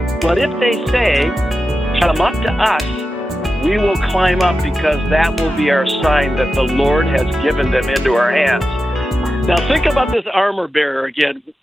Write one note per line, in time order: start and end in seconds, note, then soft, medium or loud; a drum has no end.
0.00 0.16 B1 medium
0.00 3.41 A3 medium
0.00 0.52 B3 medium
0.00 3.40 B3 medium
0.00 0.50 D4 medium
0.00 3.41 D4 medium
0.00 0.53 F#4 medium
0.00 0.54 A4 medium
0.00 0.54 D5 medium
0.00 0.87 C#6 medium
0.07 0.21 D5 medium
0.07 cabasa medium
0.22 0.35 B1 loud
0.22 0.39 F#4 medium
0.22 finger snap medium
0.22 cabasa medium
0.39 0.47 A4 medium
0.39 low conga medium
0.39 cabasa soft
0.52 0.82 B3 medium
0.52 0.82 F#4 medium
0.52 0.83 A4 medium
0.52 0.70 B4 medium
0.52 0.83 C#5 medium
0.52 0.83 D5 medium
0.72 0.85 D5 medium
0.72 cabasa medium
0.84 1.29 B1 loud
0.84 1.79 A3 medium
0.84 1.79 B3 medium
0.84 1.79 F#4 medium
0.84 1.02 F#4 medium
0.84 1.80 D5 medium
0.84 1.80 C#6 medium
0.84 kick loud
0.84 cabasa medium
0.89 1.19 G#4 loud
1.04 1.18 A4 medium
1.04 cabasa soft
1.18 1.51 F#4 medium
1.18 1.35 B4 medium
1.37 1.85 B1 loud
1.37 1.50 D5 medium
1.37 kick loud
1.37 cabasa medium
1.51 1.68 F#4 medium
1.51 2.16 G#4 medium
1.51 cabasa medium
1.69 1.76 A4 medium
1.69 high conga medium
1.69 cabasa soft
1.80 2.26 F#1 medium
1.80 3.08 A3 medium
1.80 3.07 B3 medium
1.80 3.08 F#4 medium
1.80 1.99 B4 medium
1.80 3.09 D5 medium
1.80 3.09 C#6 medium
2.01 2.14 D5 medium
2.01 kick loud
2.01 high conga medium
2.01 cabasa medium
2.15 2.32 F#4 medium
2.15 3.09 F#4 medium
2.15 cabasa medium
2.33 2.44 B1 medium
2.33 2.47 A4 medium
2.33 cabasa soft
2.47 2.64 B4 medium
2.47 kick loud
2.47 low conga medium
2.65 2.79 D5 medium
2.65 cabasa medium
2.79 2.93 A1 medium
2.79 2.97 F#4 medium
2.79 finger snap medium
2.79 cabasa medium
2.97 3.05 A4 medium
2.97 cabasa soft
3.11 3.40 B3 medium
3.11 3.41 F#4 medium
3.11 3.41 A4 medium
3.11 3.28 B4 medium
3.11 3.41 C#5 medium
3.11 3.41 D5 medium
3.30 3.43 D5 medium
3.30 low conga medium
3.30 cabasa medium
3.42 3.87 F#1 medium
3.42 4.36 F#3 medium
3.42 8.56 F#3 medium
3.42 8.56 A3 medium
3.42 4.38 A3 medium
3.42 8.56 E4 medium
3.42 3.61 E4 medium
3.42 4.37 F#4 medium
3.42 3.78 G#4 loud
3.42 4.38 E5 medium
3.42 5.99 G#5 medium
3.42 4.37 G#5 medium
3.42 kick loud
3.42 cabasa medium
3.62 3.76 F#4 medium
3.62 cabasa soft
3.76 4.38 F#4 medium
3.76 3.93 G#4 medium
3.94 4.42 F#1 loud
3.94 4.08 A4 medium
3.94 kick loud
3.94 cabasa medium
4.08 4.26 E4 medium
4.08 cabasa medium
4.26 4.34 F#4 medium
4.26 high conga medium
4.26 cabasa soft
4.38 4.83 C#2 medium
4.38 5.65 F#3 medium
4.38 5.67 A3 medium
4.38 5.66 F#4 medium
4.38 4.57 G#4 medium
4.38 5.67 E5 medium
4.38 5.66 G#5 medium
4.38 finger snap medium
4.43 4.52 E4 medium
4.59 4.72 A4 medium
4.59 kick medium
4.59 high conga medium
4.59 cabasa medium
4.59 low woodblock medium
4.72 4.89 E4 medium
4.72 5.41 G#4 loud
4.72 cabasa medium
4.91 5.31 F#1 medium
4.91 5.04 F#4 medium
4.91 cabasa soft
5.05 5.21 G#4 medium
5.05 low conga medium
5.23 5.37 A4 medium
5.23 cabasa medium
5.37 5.51 F#1 loud
5.37 5.54 E4 medium
5.37 5.86 E4 medium
5.37 finger snap medium
5.37 cabasa medium
5.55 5.63 F#4 medium
5.55 low conga medium
5.55 cabasa soft
5.69 5.98 F#3 medium
5.69 5.98 F#4 medium
5.69 5.86 G#4 medium
5.69 5.99 G#4 medium
5.69 5.99 A4 medium
5.69 5.99 E5 medium
5.88 6.01 A4 medium
5.88 cabasa medium
6.00 6.45 F#1 medium
6.00 6.94 F#3 medium
6.00 6.96 A3 medium
6.00 6.18 E4 medium
6.00 6.95 F#4 medium
6.00 8.57 F#4 medium
6.00 6.96 E5 medium
6.00 6.95 G#5 medium
6.00 kick loud
6.00 cabasa medium
6.04 6.36 F#4 medium
6.20 6.34 F#4 medium
6.20 cabasa soft
6.34 6.51 G#4 loud
6.34 6.69 G#4 medium
6.52 7.00 F#1 loud
6.52 6.66 A4 medium
6.52 kick loud
6.52 cabasa medium
6.67 6.84 E4 medium
6.67 7.33 F#4 medium
6.67 cabasa soft
6.85 6.93 F#4 medium
6.85 high conga medium
6.85 cabasa soft
6.97 7.41 C#2 medium
6.97 8.24 F#3 medium
6.97 8.25 A3 medium
6.97 8.24 F#4 medium
6.97 7.15 G#4 medium
6.97 8.25 E5 medium
6.97 8.24 G#5 medium
7.17 7.31 A4 medium
7.17 kick loud
7.17 high conga medium
7.17 cabasa medium
7.31 7.48 E4 medium
7.31 7.66 E4 medium
7.31 cabasa medium
7.49 7.90 F#1 medium
7.49 7.63 F#4 medium
7.49 cabasa soft
7.63 8.25 C#4 medium
7.63 7.80 G#4 medium
7.63 kick medium
7.63 low conga medium
7.82 7.95 A4 medium
7.82 cabasa medium
7.96 8.09 F#1 medium
7.96 8.13 E4 medium
7.96 finger snap medium
7.96 cabasa medium
8.14 8.22 F#4 medium
8.14 cabasa soft
8.27 8.57 F#3 medium
8.27 8.57 F#4 medium
8.27 8.57 G#4 medium
8.27 8.45 G#4 medium
8.27 8.57 A4 medium
8.27 8.57 E5 medium
8.46 8.60 A4 medium
8.46 low conga medium
8.46 cabasa medium
8.59 9.03 B1 loud
8.59 10.15 A3 medium
8.59 9.54 A3 medium
8.59 9.53 B3 medium
8.59 10.15 B3 medium
8.59 10.15 D4 medium
8.59 9.53 F#4 medium
8.59 8.77 F#4 medium
8.59 8.94 A4 loud
8.59 9.55 D5 loud
8.59 9.54 C#6 medium
8.59 kick loud
8.59 cabasa medium
8.79 8.92 A4 medium
8.79 cabasa soft
8.93 9.59 G#4 medium
8.93 9.09 B4 loud
9.11 9.59 B1 medium
9.11 9.24 D5 medium
9.11 kick loud
9.11 cabasa medium
9.25 9.42 F#4 medium
9.25 cabasa soft
9.43 9.51 A4 medium
9.43 high conga medium
9.43 cabasa soft
9.55 10.00 F#1 medium
9.55 10.15 A3 medium
9.55 10.15 B3 medium
9.55 10.15 F#4 medium
9.55 9.85 F#4 loud
9.55 9.74 B4 medium
9.55 10.15 D5 medium
9.55 10.15 C#6 medium
9.55 finger snap medium
9.75 9.89 D5 medium
9.75 kick loud
9.75 high conga medium
9.75 cabasa medium
9.75 low woodblock medium
9.85 9.90 B4 medium
9.90 10.06 F#4 medium
9.90 10.15 A4 loud
9.90 cabasa medium
10.08 10.15 B1 medium
10.08 10.15 A4 medium
10.08 cabasa soft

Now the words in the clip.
But if they say, Come up to us, we will climb up because that will be our sign that the Lord has given them into our hands. Now, think about this armor bearer again.